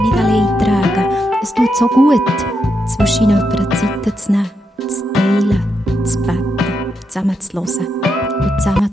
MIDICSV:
0, 0, Header, 1, 7, 480
1, 0, Start_track
1, 0, Key_signature, 0, "minor"
1, 0, Tempo, 721154
1, 74, Time_signature, 4, 2, 24, 8
1, 5853, End_track
2, 0, Start_track
2, 0, Title_t, "Clean electric guitar"
2, 0, Program_c, 0, 27
2, 0, Note_on_c, 0, 71, 81
2, 85, Note_off_c, 0, 71, 0
2, 88, Note_on_c, 0, 67, 83
2, 534, Note_off_c, 0, 67, 0
2, 566, Note_on_c, 0, 67, 69
2, 881, Note_on_c, 0, 69, 81
2, 890, Note_off_c, 0, 67, 0
2, 923, Note_off_c, 0, 69, 0
2, 1044, Note_on_c, 0, 71, 79
2, 1703, Note_off_c, 0, 71, 0
2, 1703, Note_on_c, 0, 69, 79
2, 1996, Note_off_c, 0, 69, 0
2, 1999, Note_on_c, 0, 76, 80
2, 2929, Note_off_c, 0, 76, 0
2, 5359, Note_on_c, 0, 76, 93
2, 5830, Note_off_c, 0, 76, 0
2, 5833, Note_on_c, 0, 72, 85
2, 5853, Note_off_c, 0, 72, 0
2, 5853, End_track
3, 0, Start_track
3, 0, Title_t, "Clean electric guitar"
3, 0, Program_c, 1, 27
3, 552, Note_on_c, 1, 55, 73
3, 556, Note_on_c, 1, 60, 74
3, 562, Note_on_c, 1, 64, 80
3, 564, Note_on_c, 1, 71, 83
3, 698, Note_off_c, 1, 55, 0
3, 700, Note_off_c, 1, 60, 0
3, 703, Note_off_c, 1, 64, 0
3, 704, Note_off_c, 1, 71, 0
3, 1508, Note_on_c, 1, 55, 65
3, 1513, Note_on_c, 1, 60, 65
3, 1516, Note_on_c, 1, 64, 79
3, 1519, Note_on_c, 1, 71, 70
3, 1656, Note_off_c, 1, 55, 0
3, 1659, Note_off_c, 1, 60, 0
3, 1660, Note_off_c, 1, 64, 0
3, 1662, Note_off_c, 1, 71, 0
3, 2469, Note_on_c, 1, 55, 74
3, 2474, Note_on_c, 1, 60, 74
3, 2476, Note_on_c, 1, 64, 76
3, 2481, Note_on_c, 1, 71, 78
3, 2616, Note_off_c, 1, 55, 0
3, 2619, Note_off_c, 1, 60, 0
3, 2620, Note_off_c, 1, 64, 0
3, 2622, Note_off_c, 1, 71, 0
3, 3427, Note_on_c, 1, 55, 77
3, 3431, Note_on_c, 1, 60, 77
3, 3436, Note_on_c, 1, 64, 81
3, 3442, Note_on_c, 1, 71, 84
3, 3575, Note_off_c, 1, 55, 0
3, 3577, Note_off_c, 1, 60, 0
3, 3580, Note_off_c, 1, 64, 0
3, 3583, Note_off_c, 1, 71, 0
3, 4384, Note_on_c, 1, 55, 80
3, 4389, Note_on_c, 1, 60, 88
3, 4392, Note_on_c, 1, 64, 80
3, 4396, Note_on_c, 1, 71, 90
3, 4533, Note_off_c, 1, 55, 0
3, 4536, Note_off_c, 1, 60, 0
3, 4537, Note_off_c, 1, 64, 0
3, 4539, Note_off_c, 1, 71, 0
3, 5345, Note_on_c, 1, 55, 70
3, 5350, Note_on_c, 1, 60, 72
3, 5355, Note_on_c, 1, 64, 68
3, 5357, Note_on_c, 1, 71, 73
3, 5493, Note_off_c, 1, 55, 0
3, 5496, Note_off_c, 1, 60, 0
3, 5498, Note_off_c, 1, 64, 0
3, 5499, Note_off_c, 1, 71, 0
3, 5853, End_track
4, 0, Start_track
4, 0, Title_t, "Tonewheel organ"
4, 0, Program_c, 2, 16
4, 72, Note_on_c, 2, 59, 66
4, 72, Note_on_c, 2, 60, 57
4, 75, Note_on_c, 2, 67, 69
4, 763, Note_off_c, 2, 59, 0
4, 764, Note_off_c, 2, 60, 0
4, 765, Note_off_c, 2, 67, 0
4, 1269, Note_on_c, 2, 59, 65
4, 1272, Note_on_c, 2, 60, 61
4, 1273, Note_on_c, 2, 67, 69
4, 1789, Note_off_c, 2, 59, 0
4, 1791, Note_off_c, 2, 60, 0
4, 1791, Note_off_c, 2, 67, 0
4, 1992, Note_on_c, 2, 59, 69
4, 1996, Note_on_c, 2, 60, 55
4, 1997, Note_on_c, 2, 67, 69
4, 2683, Note_off_c, 2, 59, 0
4, 2685, Note_off_c, 2, 60, 0
4, 2685, Note_off_c, 2, 67, 0
4, 3185, Note_on_c, 2, 59, 73
4, 3185, Note_on_c, 2, 60, 75
4, 3185, Note_on_c, 2, 67, 81
4, 3707, Note_off_c, 2, 59, 0
4, 3707, Note_off_c, 2, 60, 0
4, 3707, Note_off_c, 2, 67, 0
4, 3903, Note_on_c, 2, 59, 79
4, 3904, Note_on_c, 2, 60, 74
4, 3904, Note_on_c, 2, 67, 89
4, 4597, Note_off_c, 2, 59, 0
4, 4598, Note_off_c, 2, 60, 0
4, 4598, Note_off_c, 2, 67, 0
4, 5103, Note_on_c, 2, 59, 73
4, 5107, Note_on_c, 2, 60, 70
4, 5107, Note_on_c, 2, 67, 90
4, 5625, Note_off_c, 2, 59, 0
4, 5626, Note_off_c, 2, 67, 0
4, 5627, Note_off_c, 2, 60, 0
4, 5829, Note_on_c, 2, 60, 62
4, 5832, Note_on_c, 2, 64, 60
4, 5833, Note_on_c, 2, 65, 70
4, 5853, Note_off_c, 2, 60, 0
4, 5853, Note_off_c, 2, 64, 0
4, 5853, Note_off_c, 2, 65, 0
4, 5853, End_track
5, 0, Start_track
5, 0, Title_t, "Fingered electric bass"
5, 0, Program_c, 3, 33
5, 77, Note_on_c, 3, 33, 92
5, 831, Note_off_c, 3, 33, 0
5, 1756, Note_on_c, 3, 33, 84
5, 1944, Note_off_c, 3, 33, 0
5, 1997, Note_on_c, 3, 33, 90
5, 2750, Note_off_c, 3, 33, 0
5, 3673, Note_on_c, 3, 33, 81
5, 3861, Note_off_c, 3, 33, 0
5, 3912, Note_on_c, 3, 33, 102
5, 4666, Note_off_c, 3, 33, 0
5, 5588, Note_on_c, 3, 37, 81
5, 5778, Note_off_c, 3, 37, 0
5, 5831, Note_on_c, 3, 38, 86
5, 5853, Note_off_c, 3, 38, 0
5, 5853, End_track
6, 0, Start_track
6, 0, Title_t, "Muted fingered electric bass strokes"
6, 1636, Note_on_c, 9, 29, 34
6, 1703, Note_off_c, 9, 29, 0
6, 5470, Note_on_c, 9, 29, 32
6, 5537, Note_off_c, 9, 29, 0
6, 5853, End_track
7, 0, Start_track
7, 0, Title_t, "Drums"
7, 76, Note_on_c, 9, 36, 97
7, 77, Note_on_c, 9, 42, 75
7, 143, Note_off_c, 9, 36, 0
7, 143, Note_off_c, 9, 42, 0
7, 314, Note_on_c, 9, 42, 53
7, 381, Note_off_c, 9, 42, 0
7, 556, Note_on_c, 9, 42, 81
7, 565, Note_on_c, 9, 38, 99
7, 623, Note_off_c, 9, 42, 0
7, 632, Note_off_c, 9, 38, 0
7, 798, Note_on_c, 9, 42, 52
7, 865, Note_off_c, 9, 42, 0
7, 1036, Note_on_c, 9, 42, 72
7, 1103, Note_off_c, 9, 42, 0
7, 1275, Note_on_c, 9, 42, 61
7, 1342, Note_off_c, 9, 42, 0
7, 1512, Note_on_c, 9, 42, 74
7, 1521, Note_on_c, 9, 38, 97
7, 1578, Note_off_c, 9, 42, 0
7, 1588, Note_off_c, 9, 38, 0
7, 1756, Note_on_c, 9, 36, 70
7, 1756, Note_on_c, 9, 42, 48
7, 1822, Note_off_c, 9, 42, 0
7, 1823, Note_off_c, 9, 36, 0
7, 1996, Note_on_c, 9, 36, 101
7, 1997, Note_on_c, 9, 42, 69
7, 2063, Note_off_c, 9, 36, 0
7, 2063, Note_off_c, 9, 42, 0
7, 2237, Note_on_c, 9, 42, 54
7, 2304, Note_off_c, 9, 42, 0
7, 2474, Note_on_c, 9, 42, 78
7, 2483, Note_on_c, 9, 38, 104
7, 2540, Note_off_c, 9, 42, 0
7, 2550, Note_off_c, 9, 38, 0
7, 2717, Note_on_c, 9, 42, 52
7, 2783, Note_off_c, 9, 42, 0
7, 2957, Note_on_c, 9, 42, 79
7, 3023, Note_off_c, 9, 42, 0
7, 3198, Note_on_c, 9, 42, 67
7, 3264, Note_off_c, 9, 42, 0
7, 3434, Note_on_c, 9, 42, 87
7, 3443, Note_on_c, 9, 38, 96
7, 3500, Note_off_c, 9, 42, 0
7, 3510, Note_off_c, 9, 38, 0
7, 3673, Note_on_c, 9, 36, 74
7, 3674, Note_on_c, 9, 42, 54
7, 3739, Note_off_c, 9, 36, 0
7, 3740, Note_off_c, 9, 42, 0
7, 3913, Note_on_c, 9, 36, 100
7, 3913, Note_on_c, 9, 42, 78
7, 3980, Note_off_c, 9, 36, 0
7, 3980, Note_off_c, 9, 42, 0
7, 4152, Note_on_c, 9, 42, 56
7, 4219, Note_off_c, 9, 42, 0
7, 4389, Note_on_c, 9, 42, 85
7, 4398, Note_on_c, 9, 38, 114
7, 4456, Note_off_c, 9, 42, 0
7, 4465, Note_off_c, 9, 38, 0
7, 4630, Note_on_c, 9, 42, 57
7, 4696, Note_off_c, 9, 42, 0
7, 4875, Note_on_c, 9, 42, 78
7, 4942, Note_off_c, 9, 42, 0
7, 5112, Note_on_c, 9, 42, 57
7, 5179, Note_off_c, 9, 42, 0
7, 5353, Note_on_c, 9, 42, 78
7, 5363, Note_on_c, 9, 38, 105
7, 5420, Note_off_c, 9, 42, 0
7, 5429, Note_off_c, 9, 38, 0
7, 5598, Note_on_c, 9, 38, 48
7, 5665, Note_off_c, 9, 38, 0
7, 5713, Note_on_c, 9, 43, 77
7, 5780, Note_off_c, 9, 43, 0
7, 5831, Note_on_c, 9, 36, 96
7, 5832, Note_on_c, 9, 42, 76
7, 5853, Note_off_c, 9, 36, 0
7, 5853, Note_off_c, 9, 42, 0
7, 5853, End_track
0, 0, End_of_file